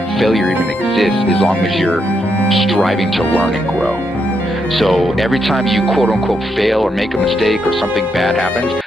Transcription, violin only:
0.00 0.10 F5 medium
0.09 0.32 G#5 medium
0.33 0.58 G#5 medium
0.57 0.83 C6 medium
0.81 1.04 A#5 medium
1.04 1.27 G#5 medium
1.27 1.51 G5 medium
1.52 1.77 F5 medium
1.75 1.98 E5 medium
1.99 2.22 G5 medium
2.23 2.69 G5 medium
2.70 2.95 G#5 medium
2.94 3.16 G5 medium
3.17 3.52 A#5 medium
3.53 3.65 D#5 medium
3.66 4.13 F5 medium
4.14 4.41 G5 medium
4.39 4.63 F5 medium
4.64 4.88 D#5 medium
4.89 4.97 F5 medium
5.13 6.63 G5 medium
7.16 7.39 C5 medium
7.40 7.48 A#4 medium
7.65 7.73 G#4 medium
7.89 8.13 C5 medium
8.14 8.40 C5 medium
8.38 8.64 D#5 medium
8.63 8.81 C#5 medium

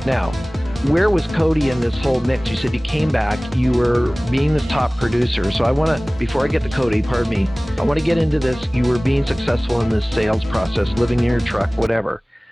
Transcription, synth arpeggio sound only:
0.01 0.06 A#3 medium
0.12 0.19 A3 medium
0.33 0.38 E4 loud
0.44 0.49 A3 medium
0.54 0.62 A4 medium
0.65 0.72 G3 loud
0.76 0.81 A#3 loud
0.87 0.91 A3 medium
0.97 1.02 A4 medium
1.18 1.23 A#3 medium
1.29 1.36 A3 medium
1.39 1.47 A3 medium
1.61 1.64 C4 medium
1.72 1.76 A#3 medium
1.82 1.89 A3 medium
2.03 2.08 E4 loud
2.14 2.19 A3 medium
2.25 2.32 A4 medium
2.36 2.43 G3 loud
2.46 2.51 A#3 loud
2.57 2.61 A3 medium
2.67 2.72 A4 medium
2.88 2.93 A#3 medium
2.99 3.06 A3 medium
3.10 3.17 A3 medium
3.31 3.34 C4 medium
3.42 3.47 A#3 medium
3.52 3.60 A3 medium
3.74 3.78 E4 loud
3.85 3.89 A3 medium
3.95 4.02 A4 medium
4.06 4.13 G3 loud
4.16 4.21 A#3 loud
4.27 4.32 A3 medium
4.37 4.42 A4 medium
4.59 4.64 A#3 medium
4.70 4.77 A3 medium
4.80 4.87 A3 medium
4.91 4.94 A3 medium
5.01 5.04 C4 medium
5.12 5.17 A#3 medium
5.22 5.30 A3 medium
5.44 5.49 E4 loud
5.55 5.59 A3 medium
5.65 5.72 A4 medium
5.76 5.83 G3 loud
5.86 5.91 A#3 loud
5.97 6.02 A3 medium
6.08 6.13 A4 medium
6.29 6.34 A#3 medium
6.40 6.47 A3 medium
6.50 6.58 A3 medium
6.61 6.64 A3 medium
6.71 6.74 C4 medium
6.83 6.87 A#3 medium
6.93 7.00 A3 medium
7.14 7.19 E4 loud
7.25 7.30 A3 medium
7.35 7.43 A4 medium
7.46 7.53 G3 loud
7.56 7.61 A#3 loud
7.67 7.72 A3 medium
7.78 7.83 A4 medium
7.99 8.04 A#3 medium
8.10 8.17 A3 medium
8.20 8.28 A3 medium
8.31 8.34 A3 medium
8.42 8.45 C4 medium
8.53 8.57 A#3 medium
8.63 8.70 A3 medium
8.84 8.89 E4 loud
8.95 9.00 A3 medium
9.05 9.13 A4 medium
9.16 9.23 G3 loud
9.27 9.32 A#3 loud
9.38 9.42 A3 medium
9.48 9.53 A4 medium
9.69 9.74 A#3 medium
9.80 9.87 A3 medium
9.91 9.98 A3 medium
10.02 10.04 A3 medium
10.12 10.15 C4 medium
10.23 10.27 A#3 medium
10.33 10.41 A3 medium
10.54 10.59 E4 loud
10.65 10.70 A3 medium
10.76 10.83 A4 medium
10.87 10.94 G3 loud
10.97 11.00 A3 medium
11.08 11.13 A3 medium
11.18 11.23 A3 loud
11.39 11.44 A#3 loud
11.51 11.53 G3 medium
11.61 11.68 A3 medium
11.72 11.75 A3 medium
11.82 11.85 C4 medium

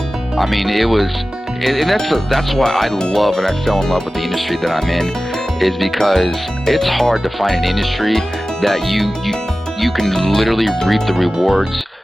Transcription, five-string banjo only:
0.00 0.14 B3 medium
0.00 0.14 E4 medium
0.14 0.83 B3 medium
0.32 0.83 D#4 medium
0.46 0.79 A4 medium
0.65 0.98 F#4 medium
0.80 1.29 A4 medium
0.99 1.32 F#4 medium
1.15 1.47 B3 medium
1.32 1.66 F#4 medium
1.47 2.36 B3 medium
1.66 2.13 F#4 medium
1.80 2.29 A4 medium
1.99 2.45 D#4 medium
2.14 2.62 F#4 medium
2.33 2.78 A4 medium
2.48 3.35 B3 medium
2.66 3.12 F#4 medium
2.81 3.14 D#4 medium
2.99 3.45 F#3 medium
3.15 3.47 D#4 medium
3.32 3.66 A4 medium
3.49 3.80 D#4 medium
3.67 4.12 A4 medium
3.81 4.15 D#4 medium
4.00 4.15 B3 medium
4.15 5.14 B3 medium
4.34 4.49 E4 medium
4.49 4.65 E4 medium
4.67 4.81 E4 medium
4.82 4.99 E4 medium
5.00 5.32 E4 medium
5.15 5.48 B3 medium
5.33 5.78 E4 medium
5.48 6.48 B3 medium
5.81 5.99 E4 medium
6.00 6.14 E4 medium
6.15 6.32 E4 medium
6.33 6.66 E4 medium
6.48 7.19 B3 medium
6.67 6.82 E4 medium
6.82 7.30 F#4 medium
7.00 7.45 D#4 medium
7.16 7.63 A4 medium
7.34 7.79 F#4 medium
7.49 8.00 B3 medium
7.67 8.12 A4 medium
7.82 8.15 F#4 medium
8.00 9.33 B3 medium
8.15 8.48 E4 medium
8.33 9.73 E3 medium
8.49 8.67 E4 medium
8.67 8.81 E4 medium
8.81 9.00 E4 medium
9.00 9.15 E4 medium
9.15 9.67 E4 medium
9.33 9.47 B3 medium
9.48 9.96 B3 medium
9.67 9.80 E4 medium
9.81 9.99 E4 medium
10.00 10.14 E4 medium
10.15 10.32 E4 medium
10.33 10.65 E4 medium
10.48 10.81 B3 medium
10.67 10.82 E4 medium
10.82 11.14 C#4 medium
11.01 11.46 E3 medium
11.16 11.47 C#4 medium
11.34 11.65 A4 medium
11.49 11.80 C#4 medium
11.67 11.81 A4 medium

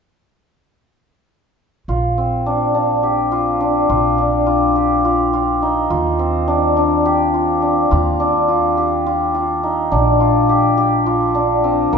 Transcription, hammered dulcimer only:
1.89 3.31 F4 medium
2.18 6.18 C4 soft
2.46 2.74 D4 soft
2.75 3.60 D4 soft
3.03 4.75 G4 soft
3.32 3.89 F4 soft
3.60 4.18 D4 medium
3.89 4.46 F4 medium
4.18 5.68 D4 soft
4.46 5.04 F4 soft
4.76 7.05 G4 soft
5.05 5.33 F4 soft
5.33 5.90 F4 soft
5.62 6.54 D#4 soft
5.90 7.34 F4 medium
6.19 10.19 C4 soft
6.48 6.76 D4 medium
6.77 7.62 D4 medium
7.05 8.77 G4 medium
7.34 7.91 F4 soft
7.62 8.19 D4 soft
7.91 8.48 F4 medium
8.20 9.69 D4 medium
8.48 9.06 F4 soft
8.77 10.49 G4 soft
9.06 9.34 F4 medium
9.35 10.20 F4 soft
9.63 9.98 D#4 soft
9.92 11.34 D4 medium
10.20 11.06 F4 soft
10.49 10.77 G4 medium
10.77 11.98 G4 medium
11.06 11.98 F4 medium
11.35 11.98 D4 medium
11.64 11.98 C4 medium
11.92 11.98 A#3 medium

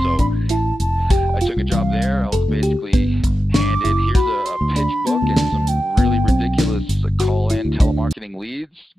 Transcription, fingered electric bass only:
0.00 0.14 F1 medium
0.19 0.71 A1 medium
0.80 1.45 F1 medium
1.57 1.69 C2 medium
1.72 2.24 C2 medium
2.33 2.45 F1 medium
2.48 2.74 D2 medium
2.94 3.19 G1 medium
3.24 3.76 G1 medium
3.85 4.11 F#1 medium
4.61 4.87 D2 medium
5.22 5.48 D2 medium
5.52 5.78 D2 medium
5.97 6.23 G1 medium
6.28 6.80 B1 medium
6.89 7.54 G1 medium
7.65 7.78 D2 medium
7.80 8.13 D2 medium

